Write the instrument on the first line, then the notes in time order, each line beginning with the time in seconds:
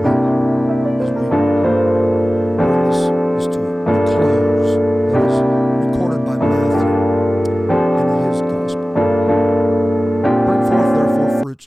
grand piano
0.04 C3 A#3 D4 E4 G4
0.69 E5
0.85 D5
1.00 C5
1.16 A#4
1.31 G2 A#3 D4 F4 A4
1.63 G2 A#3 D4 F4 C5
2.58 F3 C4 D4 G4 A4
3.86 G2 A#3 D4 F4 A4
4.17 G2 A3 D4 F4 A4
4.24 A#3
5.14 C3 A#3 D4 D#4 G4
5.21 E4
6.41 G2 A#3 D4 F4 A4
6.73 G2 A#3 D4 F4 G4
6.81 A4
7.69 F3 C4 D4 G4 A4
8.96 G2 A#3 D4 F4 A4
9.28 G2 A#3 D4 F4 A4
10.23 A#2 C4 D4 F4 G4
10.71 A#2 C4 C#4 F4 G4
10.78 D4